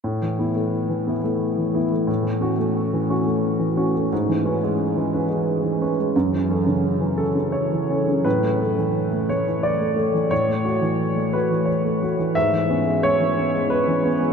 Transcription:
X:1
M:3/4
L:1/16
Q:1/4=88
K:F#m
V:1 name="Grand piano"
z12 | z12 | z12 | z6 A2 c4 |
B6 c2 d4 | c6 B2 c4 | e4 c4 B4 |]
V:2 name="Grand piano"
A,, E, [B,E] A,2 E, [B,E] A,2 E, [B,E] A, | A,, E, [CF] A,2 E, [CF] A,2 E, [CF] A, | G,, E, [CB] G,2 E, [CB] G,2 E, [CB] G, | F,, E, [CA] C,2 E, C C,2 E, [CA] C, |
A,, A, [A,A] E,2 A, [A,A] E,2 A, [A,A] E, | A,, A, [A,F] E,2 A, [A,F] E,2 A, [A,F] E, | G,, E, [B,C] G,2 E, [B,C] G,2 E, [B,C] G, |]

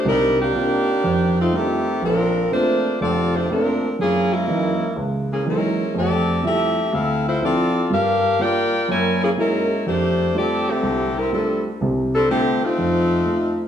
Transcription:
X:1
M:4/4
L:1/8
Q:"Swing" 1/4=123
K:F
V:1 name="Saxophone section"
[G,D_EB] [_E,B,DG]4 [A,CEF] [E,A,CG]2 | [F,CDB]2 [A,DFc]2 [CFAd] [A,DFc] [F,CDB]2 | [_F,B,_D_A] [_A,B,D_F]3 z [F,B,DA] [A,DFB]2 | [CGAd]2 [CGAe]2 [CEAf] [A,EFc] [CFAd]2 |
[DGBf]2 [FBdg]2 [_FB_d_a] [_F,B,_D_A] [_A,DFB]2 | [A,DGc]2 [CGAd] [D,A,CG]2 [G,CEB] [G,CDA] z | z [G,CDA] [D,A,CG] [A,C_EF]4 z |]
V:2 name="Grand piano"
[C,,C,]2 [B,CD_EF] z F,,2 [G,A,DEF] z | B,,,2 [A,B,CD] z F,,,2 [A,B,CD] z | _G,,2 [_F,_G,_A,B,_E] z _D,,2 [F,G,A,B,E] z | [F,,A,]2 [F,G,A,E] z D,,2 [F,CDE] z |
[G,,G,]2 [G,B,F] z [_G,,B,]2 [_A,B,_E_F_G] z | F,,2 [G,A,DF] z C,,2 [G,A,DF] z | [C,,C,]2 [G,A,DF] z F,,2 [A,_EF] z |]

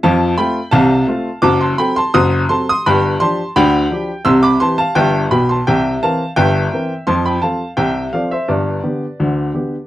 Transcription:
X:1
M:2/4
L:1/16
Q:1/4=85
K:C
V:1 name="Upright piano"
[fa]2 [gb]2 [fa]4 | [ad'] [ac'] [gb] [ac'] [c'_e']2 [ac'] [c'e'] | [gb]2 [ac']2 [gb]4 | [c'e'] [bd'] [ac'] [fa] [eg]2 [gb] [ac'] |
[eg]2 [fa]2 [eg]4 | [ac'] [gb] [fa]2 [eg]2 [df] [ce] | [Bd]8 |]
V:2 name="Upright piano" clef=bass
[F,,F,]2 [A,CF]2 [C,,C,]2 [A,CF]2 | [^F,,,^F,,]2 [^F,CA]2 [F,,,F,,]2 [F,CA]2 | [G,,,G,,]2 [F,DG]2 [D,,D,]2 [F,DG]2 | [C,,C,]2 [E,CG]2 [G,,,G,,]2 [B,,,B,,]2 |
[C,,C,]2 [E,C_B]2 [G,,,G,,]2 [E,CB]2 | [F,,F,]2 [F,CA]2 [C,,C,]2 [F,CA]2 | [G,,,G,,]2 [D,B,G]2 [D,,D,]2 [D,B,G]2 |]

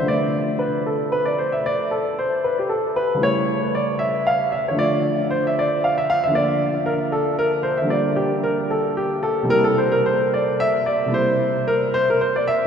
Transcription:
X:1
M:12/8
L:1/16
Q:3/8=76
K:Ddor
V:1 name="Grand piano"
d4 B2 A2 B d c e d2 A2 c2 B G A2 B2 | ^c4 d2 e2 f2 e c d4 =c e d2 f e f e | [K:Cmix] d4 B2 A2 B2 c e d2 G2 B2 A2 G2 A2 | B A c B c2 d2 e2 d2 c4 B2 c B c d e2 |]
V:2 name="Grand piano" clef=bass
[D,F,A,F]24 | [^C,G,A,E]12 [D,F,A,F]12 | [K:Cmix] [D,F,B,F]12 [D,G,B,F]12 | [C,G,B,E]12 [C,G,B,E]12 |]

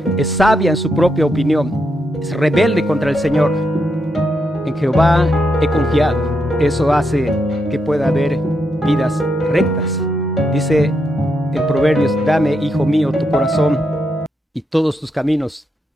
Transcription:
X:1
M:3/4
L:1/16
Q:1/4=76
K:G#m
V:1 name="Felt piano"
A8- A2 z2 | A3 c B4 d4 | c B G A G A B2 A4 | c4 B4 G2 A B |
A4 c6 d c | B6 c e d4 |]
V:2 name="Felt piano" clef=bass
F,,2 F2 C,2 D,2 C,2 A2 | G,,2 D2 D,2 E,2 D,2 G2 | D,,2 D2 A,,2 B,,2 A,,2 =G2 | G,,2 D2 D,2 E,2 D,2 G2 |
F,,2 F2 C,2 D,2 C,2 A2 | G,,2 D2 D,2 E,2 D,2 A2 |]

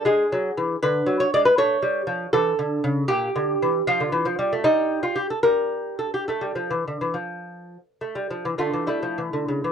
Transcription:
X:1
M:12/8
L:1/16
Q:3/8=77
K:Aphr
V:1 name="Lute"
^G6 =B3 ^c d B c6 A6 | G6 F6 _E3 F G A B4 A G | A16 [A,F]2 [A,E]6 |]
V:2 name="Lute" clef=bass
^G,2 ^F,2 E,2 D,2 F,2 G,2 A,2 =G,2 =F,2 E,2 D,2 ^C,2 | B,,2 D,2 E,2 F, D, E, F, G, A, G,6 G,6 | A, G, F, E, D, E, F,6 A, G, F, E, D, E, G, F, E, D, ^C, E, |]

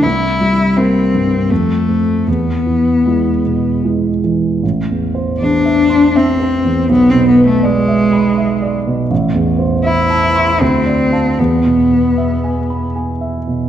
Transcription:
X:1
M:3/4
L:1/16
Q:1/4=78
K:Am
V:1 name="Grand piano"
C,,2 G,2 [_B,C]2 G,,2 F,,2 [A,C]2 | E,,2 E,2 [^G,E]2 B,,2 [G,E]2 E,2 | (3A,,,2 E,,2 c2 (3E,,2 e2 c'2 (3e2 c2 E,,2 | (3B,,,2 B,,2 B2 (3d2 e2 b2 (3e2 d2 B,,2 |
(3A,,,2 E,,2 c2 (3e2 a2 c'2 (3D,,2 d2 [fa]2 | (3E,,2 B,,2 B2 (3e2 ^g2 b2 (3g2 e2 B,,2 |]
V:2 name="Cello"
E4 C4 A,4 | B,8 z4 | z4 D4 C4 | B, C B, A, ^G,6 z2 |
z4 E4 C4 | B,8 z4 |]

